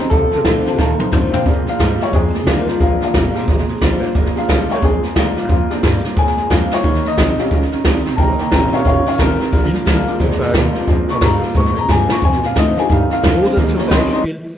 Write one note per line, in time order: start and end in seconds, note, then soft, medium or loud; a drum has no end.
0.00 0.12 C#4 soft
0.00 0.11 G4 medium
0.00 0.07 A#5 loud
0.10 0.31 C2 medium
0.10 0.30 F2 medium
0.10 0.76 F2 medium
0.10 0.30 C3 loud
0.10 1.08 A4 medium
0.10 0.24 C5 loud
0.10 0.24 F5 medium
0.10 0.24 A5 loud
0.10 kick loud
0.10 snare soft
0.31 0.43 F2 medium
0.31 0.43 C3 medium
0.31 0.39 C5 medium
0.31 0.40 F5 medium
0.31 0.40 A5 medium
0.31 muted upright bass stroke medium
0.31 snare soft
0.44 0.65 D2 loud
0.44 0.63 F2 medium
0.44 0.64 D3 medium
0.44 0.65 D#3 medium
0.44 0.65 A3 medium
0.44 0.66 C4 medium
0.44 0.64 F4 loud
0.44 0.57 C5 medium
0.44 0.58 F5 medium
0.44 0.58 C6 medium
0.44 kick medium
0.44 snare loud
0.44 hi-hat pedal medium
0.65 0.76 F2 medium
0.65 0.77 D3 medium
0.65 0.78 C4 soft
0.65 0.78 F4 medium
0.65 0.73 C5 medium
0.65 0.74 F5 medium
0.65 0.74 A5 loud
0.65 muted upright bass stroke medium
0.65 snare soft
0.77 0.99 D#2 medium
0.77 0.97 F2 medium
0.77 1.43 C3 medium
0.77 0.97 D#3 medium
0.77 0.91 C5 loud
0.77 0.91 F5 loud
0.77 0.92 A5 loud
0.77 kick loud
0.77 snare medium
0.98 1.10 F2 medium
0.98 1.11 D#3 medium
0.98 1.07 C5 medium
0.98 1.07 F5 medium
0.98 1.08 C6 loud
0.98 muted upright bass stroke medium
0.98 high tom medium
1.11 1.31 F2 medium
1.11 1.33 F2 loud
1.11 1.31 D3 medium
1.11 1.32 D#3 medium
1.11 1.33 A3 medium
1.11 1.33 C4 medium
1.11 1.32 F4 loud
1.11 1.24 C5 medium
1.11 1.25 F5 medium
1.11 1.25 C6 medium
1.11 kick medium
1.11 hi-hat pedal medium
1.11 mid tom medium
1.32 1.44 F2 medium
1.32 1.44 D3 medium
1.32 1.46 C4 medium
1.32 1.45 F4 medium
1.32 1.40 C5 medium
1.32 1.41 F5 medium
1.32 1.41 G5 medium
1.32 floor tom medium
1.45 1.64 A#2 medium
1.45 2.11 A#2 medium
1.45 1.66 A#2 medium
1.45 1.65 F3 medium
1.45 1.98 G#3 medium
1.45 1.98 C4 medium
1.45 1.98 D4 medium
1.45 kick loud
1.45 snare soft
1.66 1.78 A#2 medium
1.66 1.78 F3 medium
1.66 2.01 F5 loud
1.66 muted upright bass stroke medium
1.66 snare soft
1.78 2.00 G#2 loud
1.78 1.98 A#2 medium
1.78 2.11 F3 medium
1.78 1.98 G3 loud
1.78 2.12 G#3 medium
1.78 2.12 D4 medium
1.78 2.12 F4 medium
1.78 kick medium
1.78 snare loud
1.78 hi-hat pedal medium
2.00 2.11 A#2 medium
2.00 2.12 G3 medium
2.00 2.14 C#5 medium
2.00 muted upright bass stroke medium
2.00 snare soft
2.12 2.78 F2 medium
2.12 2.33 F2 medium
2.12 2.32 A#2 medium
2.12 2.32 G#3 medium
2.12 2.32 C4 soft
2.12 2.32 D4 medium
2.12 2.47 G#4 medium
2.12 kick loud
2.12 snare soft
2.34 2.45 A#2 medium
2.34 2.46 G#3 medium
2.34 muted upright bass stroke medium
2.34 snare soft
2.46 2.67 D2 loud
2.46 2.65 A#2 medium
2.46 2.79 F3 medium
2.46 2.66 G3 loud
2.46 2.79 G#3 medium
2.46 2.80 D4 medium
2.46 2.80 F4 loud
2.46 2.80 F4 medium
2.46 kick medium
2.46 snare loud
2.46 hi-hat pedal medium
2.67 2.78 A#2 medium
2.67 2.79 G3 medium
2.67 muted upright bass stroke medium
2.67 snare soft
2.80 3.01 A#1 medium
2.80 2.99 A#2 medium
2.80 3.45 A#2 medium
2.80 2.99 F3 medium
2.80 3.05 G#3 medium
2.80 3.05 C4 medium
2.80 3.02 D4 medium
2.80 3.02 F4 medium
2.80 kick loud
2.80 snare soft
3.01 3.12 A#2 medium
3.01 3.13 F3 medium
3.01 3.14 D4 medium
3.01 3.15 F4 medium
3.01 muted upright bass stroke medium
3.01 snare soft
3.14 3.34 G1 loud
3.14 3.33 A#2 medium
3.14 3.34 F3 medium
3.14 3.33 G3 medium
3.14 3.34 G#3 medium
3.14 3.35 D4 medium
3.14 3.35 F4 loud
3.14 kick medium
3.14 snare loud
3.14 hi-hat pedal medium
3.35 3.46 A#2 medium
3.35 3.46 G3 medium
3.35 3.46 G#3 soft
3.35 3.46 C4 soft
3.35 3.47 D4 medium
3.35 3.48 D4 soft
3.35 3.48 F4 medium
3.35 muted upright bass stroke medium
3.35 snare soft
3.47 3.68 G#1 medium
3.47 4.12 F2 medium
3.47 3.66 A#2 medium
3.47 3.66 G#3 medium
3.47 kick loud
3.47 snare soft
3.58 snare soft
3.69 3.80 A#2 medium
3.69 3.80 G#3 medium
3.69 muted upright bass stroke medium
3.69 snare soft
3.81 4.02 A#1 loud
3.81 4.00 A#2 medium
3.81 4.01 F3 medium
3.81 4.00 G3 loud
3.81 4.02 G#3 medium
3.81 4.02 D4 loud
3.81 4.01 F4 loud
3.81 kick medium
3.81 snare loud
3.81 hi-hat pedal medium
4.02 4.13 A#2 medium
4.02 4.14 G3 medium
4.02 4.15 D4 medium
4.02 4.14 F4 medium
4.02 muted upright bass stroke medium
4.02 snare soft
4.15 4.35 F1 medium
4.15 4.34 A#2 medium
4.15 4.80 A#2 loud
4.15 4.34 F3 loud
4.15 kick loud
4.15 snare soft
4.26 snare soft
4.35 4.47 A#2 medium
4.35 4.47 F3 medium
4.35 4.80 G#3 medium
4.35 4.80 C4 medium
4.35 4.81 D4 medium
4.35 4.70 F5 medium
4.35 muted upright bass stroke medium
4.35 snare soft
4.48 4.69 C2 loud
4.48 4.67 A#2 medium
4.48 4.69 F3 medium
4.48 4.68 G3 loud
4.48 4.69 G#3 medium
4.48 4.69 D4 loud
4.48 4.68 F4 medium
4.48 kick medium
4.48 snare loud
4.48 hi-hat pedal medium
4.69 4.81 A#2 medium
4.69 4.81 G3 medium
4.69 4.82 D4 soft
4.69 4.81 F4 medium
4.69 4.83 C#5 medium
4.69 muted upright bass stroke medium
4.69 snare soft
4.81 5.02 A#1 medium
4.81 5.47 F2 medium
4.81 5.01 A#2 medium
4.81 5.01 G#3 medium
4.81 5.01 C4 soft
4.81 5.01 D4 medium
4.81 5.16 G#4 medium
4.81 kick loud
4.81 snare soft
5.03 5.14 A#2 medium
5.03 5.15 G#3 medium
5.03 muted upright bass stroke medium
5.03 snare soft
5.15 5.36 D2 loud
5.15 5.34 A#2 medium
5.15 5.35 F3 medium
5.15 5.35 G3 medium
5.15 5.36 G#3 loud
5.15 5.36 D4 medium
5.15 5.36 F4 loud
5.15 5.49 F4 medium
5.15 kick medium
5.15 snare loud
5.15 hi-hat pedal medium
5.36 5.48 A#2 medium
5.36 5.48 G3 medium
5.36 5.50 D4 soft
5.36 5.49 F4 medium
5.36 muted upright bass stroke medium
5.36 snare soft
5.49 5.70 F2 medium
5.49 5.68 A#2 medium
5.49 6.14 A#2 medium
5.49 5.68 F3 medium
5.49 5.71 F4 medium
5.49 kick loud
5.49 snare soft
5.70 5.81 A#2 medium
5.70 5.82 F3 medium
5.70 5.90 G#3 medium
5.70 5.90 C4 soft
5.70 5.84 D4 medium
5.70 snare soft
5.82 6.03 G2 medium
5.82 6.01 A#2 medium
5.82 6.03 F3 medium
5.82 6.02 G3 medium
5.82 6.03 G#3 medium
5.82 6.03 D4 loud
5.82 6.03 F4 medium
5.82 kick medium
5.82 snare loud
5.82 hi-hat pedal medium
6.03 6.15 A#2 medium
6.03 6.15 G3 medium
6.03 6.17 D4 soft
6.03 6.16 F4 medium
6.03 muted upright bass stroke medium
6.03 snare soft
6.16 6.82 F2 medium
6.16 6.35 A#2 medium
6.16 6.35 G#3 medium
6.16 6.50 G#5 loud
6.16 kick loud
6.16 snare soft
6.28 snare soft
6.37 6.49 A#2 medium
6.37 6.49 G#3 medium
6.37 muted upright bass stroke soft
6.37 snare soft
6.50 6.71 F2 medium
6.50 6.69 A#2 medium
6.50 6.70 F3 medium
6.50 6.69 G3 medium
6.50 6.69 G#3 soft
6.50 6.70 G#3 medium
6.50 6.69 C4 soft
6.50 6.69 D4 medium
6.50 6.71 D4 loud
6.50 6.69 F4 loud
6.50 6.72 F5 medium
6.50 kick medium
6.50 snare loud
6.50 hi-hat pedal medium
6.71 6.82 A#2 medium
6.71 6.83 G3 medium
6.71 6.84 D4 soft
6.71 6.83 F4 medium
6.71 7.05 C#5 medium
6.71 muted upright bass stroke medium
6.71 snare medium
6.84 7.04 D#2 medium
6.84 7.16 D#3 medium
6.84 7.03 D#3 medium
6.84 7.03 A#3 medium
6.84 kick loud
6.84 snare soft
6.95 snare soft
7.05 7.16 D#3 medium
7.05 7.16 A#3 medium
7.05 8.04 D#5 loud
7.05 muted upright bass stroke medium
7.05 snare soft
7.17 7.38 A#1 loud
7.17 7.37 D#3 medium
7.17 7.36 D#3 medium
7.17 7.37 G3 medium
7.17 7.37 C4 medium
7.17 7.38 C#4 medium
7.17 7.37 G4 loud
7.17 kick medium
7.17 snare loud
7.17 hi-hat pedal medium
7.38 7.50 D#3 medium
7.38 7.58 G3 medium
7.38 7.50 C4 medium
7.38 7.58 C#4 soft
7.38 7.51 C#4 medium
7.38 7.59 F4 medium
7.38 7.50 G4 medium
7.38 muted upright bass stroke medium
7.38 snare soft
7.51 7.71 C#2 medium
7.51 8.16 A#2 medium
7.51 7.70 D#3 medium
7.51 7.70 C#4 medium
7.51 kick loud
7.51 snare soft
7.62 snare soft
7.72 7.83 D#3 medium
7.72 7.84 C#4 medium
7.72 muted upright bass stroke medium
7.72 snare soft
7.84 8.05 C2 loud
7.84 8.04 D#3 medium
7.84 8.03 D#3 medium
7.84 8.05 G3 medium
7.84 8.03 C4 loud
7.84 8.05 C#4 loud
7.84 8.04 G4 loud
7.84 kick medium
7.84 snare loud
7.84 hi-hat pedal medium
8.05 8.16 D#3 medium
8.05 8.17 C4 medium
8.05 8.18 C#4 medium
8.05 8.17 G4 medium
8.05 snare soft
8.15 8.39 A#1 medium
8.15 8.37 D#3 medium
8.15 8.50 D#3 medium
8.15 8.37 A#3 medium
8.15 8.38 G5 medium
8.15 8.18 A5 medium
8.15 kick loud
8.15 snare soft
8.20 8.39 A#5 loud
8.38 8.50 D#3 medium
8.38 8.50 A#3 medium
8.38 8.51 G5 medium
8.38 8.52 A#5 medium
8.38 muted upright bass stroke medium
8.38 snare soft
8.51 8.72 G#1 loud
8.51 8.70 D#3 medium
8.51 8.72 D#3 medium
8.51 8.72 G3 medium
8.51 8.70 C4 loud
8.51 8.72 C#4 loud
8.51 8.71 G4 medium
8.51 8.72 G5 medium
8.51 8.73 A#5 medium
8.51 kick medium
8.51 snare loud
8.51 hi-hat pedal medium
8.72 8.83 D#3 medium
8.72 9.16 G3 medium
8.72 8.84 C4 medium
8.72 9.17 C#4 medium
8.72 8.86 C#4 soft
8.72 9.17 F4 medium
8.72 8.85 G4 medium
8.72 8.85 C#5 medium
8.72 8.86 F5 medium
8.72 muted upright bass stroke medium
8.72 snare soft
8.84 9.06 G1 medium
8.84 9.50 A#2 medium
8.84 9.04 D#3 medium
8.84 9.04 C#4 medium
8.84 9.06 C#5 medium
8.84 9.07 F5 medium
8.84 kick loud
8.84 snare soft
9.06 9.17 D#3 medium
9.06 9.18 C#4 medium
9.06 9.19 C#5 medium
9.06 9.20 F5 loud
9.06 muted upright bass stroke medium
9.06 snare soft
9.18 9.40 G#1 loud
9.18 9.39 D#3 medium
9.18 9.38 D#3 medium
9.18 9.39 G3 medium
9.18 9.38 C4 loud
9.18 9.39 C#4 loud
9.18 9.38 G4 loud
9.18 10.18 A#4 loud
9.18 kick medium
9.18 snare loud
9.18 hi-hat pedal medium
9.39 9.51 D#3 medium
9.39 9.51 C4 medium
9.39 9.53 C#4 medium
9.39 9.52 G4 medium
9.39 muted upright bass stroke medium
9.39 snare soft
9.52 9.73 A#1 medium
9.52 9.71 A#2 medium
9.52 10.17 A#2 loud
9.52 9.72 F3 loud
9.52 kick loud
9.52 snare soft
9.64 snare soft
9.73 9.84 A#2 medium
9.73 9.85 F3 medium
9.73 muted upright bass stroke medium
9.73 snare soft
9.86 10.07 C2 loud
9.86 10.05 A#2 medium
9.86 10.06 F3 medium
9.86 10.05 G3 loud
9.86 10.07 G#3 medium
9.86 10.07 D4 loud
9.86 10.06 F4 medium
9.86 kick medium
9.86 snare loud
9.86 hi-hat pedal medium
10.07 10.18 A#2 medium
10.07 10.19 G3 medium
10.07 10.51 G#3 medium
10.07 10.52 C4 medium
10.07 10.52 D4 medium
10.07 10.20 D4 medium
10.07 10.20 F4 medium
10.07 muted upright bass stroke medium
10.07 snare soft
10.20 10.40 D2 medium
10.20 10.85 F2 medium
10.20 10.39 A#2 medium
10.20 10.39 G#3 medium
10.20 kick loud
10.20 snare soft
10.31 snare soft
10.41 10.52 A#2 medium
10.41 10.52 G#3 medium
10.41 muted upright bass stroke medium
10.41 snare soft
10.53 10.74 D#2 loud
10.53 10.72 A#2 medium
10.53 10.86 F3 medium
10.53 10.73 G3 medium
10.53 10.86 G#3 medium
10.53 10.86 D4 loud
10.53 10.87 F4 loud
10.53 kick loud
10.53 snare loud
10.53 hi-hat pedal medium
10.74 10.86 A#2 medium
10.74 10.86 G3 medium
10.74 muted upright bass stroke medium
10.74 snare soft
10.87 11.08 F2 medium
10.87 11.06 A#2 medium
10.87 11.52 A#2 medium
10.87 11.06 F3 loud
10.87 12.18 G#3 medium
10.87 12.18 C4 medium
10.87 12.19 D4 medium
10.87 kick loud
10.87 snare soft
11.08 11.20 A#2 medium
11.08 11.20 F3 medium
11.08 11.22 C#6 loud
11.08 muted upright bass stroke medium
11.08 snare soft
11.21 11.41 G2 loud
11.21 11.40 A#2 medium
11.21 11.41 F3 medium
11.21 11.40 G3 loud
11.21 11.41 G#3 medium
11.21 11.41 D4 medium
11.21 11.41 F4 loud
11.21 11.42 A#5 loud
11.21 kick medium
11.21 snare loud
11.21 hi-hat pedal medium
11.42 11.53 A#2 medium
11.42 11.54 G3 medium
11.42 11.55 D4 soft
11.42 11.54 F4 medium
11.42 muted upright bass stroke medium
11.42 snare soft
11.54 12.19 F2 medium
11.54 11.75 G#2 medium
11.54 11.73 A#2 medium
11.54 11.74 G#3 loud
11.54 11.76 C#6 medium
11.54 kick loud
11.54 snare soft
11.66 snare soft
11.75 11.87 A#2 medium
11.75 11.87 G#3 medium
11.75 11.89 A#5 loud
11.75 muted upright bass stroke medium
11.75 snare soft
11.88 12.09 G2 loud
11.88 12.07 A#2 medium
11.88 12.09 F3 medium
11.88 12.07 G3 medium
11.88 12.09 G#3 medium
11.88 12.09 D4 loud
11.88 12.09 F4 medium
11.88 12.10 G#5 loud
11.88 kick medium
11.88 snare medium
11.88 hi-hat pedal medium
12.09 12.20 A#2 medium
12.09 12.21 G3 medium
12.09 12.23 D4 soft
12.09 12.22 F4 medium
12.09 12.23 C#6 medium
12.09 muted upright bass stroke medium
12.09 snare loud
12.21 12.41 F2 medium
12.21 12.43 F2 medium
12.21 12.87 F2 medium
12.21 12.41 C3 medium
12.21 12.44 G#5 medium
12.21 kick loud
12.21 snare soft
12.33 snare soft
12.43 12.54 F2 medium
12.43 12.55 C3 medium
12.43 12.57 F5 medium
12.43 muted upright bass stroke medium
12.43 snare soft
12.55 12.74 F2 medium
12.55 12.76 A2 medium
12.55 12.75 D3 medium
12.55 12.76 D#3 medium
12.55 12.76 A3 medium
12.55 12.76 C4 medium
12.55 12.76 F4 loud
12.55 12.77 D#5 loud
12.55 kick medium
12.55 snare loud
12.55 hi-hat pedal medium
12.76 12.88 F2 medium
12.76 12.88 D3 medium
12.76 13.21 G3 medium
12.76 13.21 A3 medium
12.76 12.90 C4 soft
12.76 13.21 D#4 medium
12.76 12.89 F4 medium
12.76 12.90 G#5 loud
12.76 muted upright bass stroke medium
12.76 snare soft
12.89 13.08 F2 medium
12.89 13.09 G2 medium
12.89 13.54 C3 medium
12.89 13.08 D#3 medium
12.89 13.11 F5 loud
12.89 kick loud
12.89 snare soft
13.10 13.21 F2 medium
13.10 13.22 D#3 medium
13.10 13.77 F5 loud
13.10 muted upright bass stroke medium
13.10 snare soft
13.22 13.42 F2 medium
13.22 13.43 F2 loud
13.22 13.42 D3 medium
13.22 13.43 D#3 medium
13.22 13.43 A3 medium
13.22 13.43 C4 medium
13.22 13.43 F4 loud
13.22 kick medium
13.22 snare loud
13.22 hi-hat pedal medium
13.44 13.55 F2 medium
13.44 13.56 D3 medium
13.44 13.57 C4 medium
13.44 13.56 F4 medium
13.44 muted upright bass stroke medium
13.44 snare soft
13.56 13.77 D#2 medium
13.56 13.75 D#3 medium
13.56 13.88 D#3 medium
13.56 13.76 A#3 loud
13.56 kick loud
13.56 snare soft
13.68 snare soft
13.77 13.89 D#3 medium
13.77 14.27 F3 medium
13.77 14.27 G3 soft
13.77 13.89 A#3 medium
13.77 14.27 C#4 medium
13.77 muted upright bass stroke medium
13.77 snare soft
13.88 14.11 C2 loud
13.88 14.23 D#3 medium
13.88 14.09 D#3 medium
13.88 14.23 G3 loud
13.88 14.09 C4 loud
13.88 14.23 C#4 medium
13.88 14.23 G4 medium
13.88 14.11 D#5 medium
13.88 13.91 B5 medium
13.88 kick medium
13.88 snare loud
13.88 hi-hat pedal medium
13.93 14.12 C6 loud
14.11 14.23 D#3 medium
14.11 14.23 C4 medium
14.11 14.24 D#5 medium
14.11 14.24 C6 loud
14.11 muted upright bass stroke medium
14.11 snare soft
14.24 14.27 A#2 medium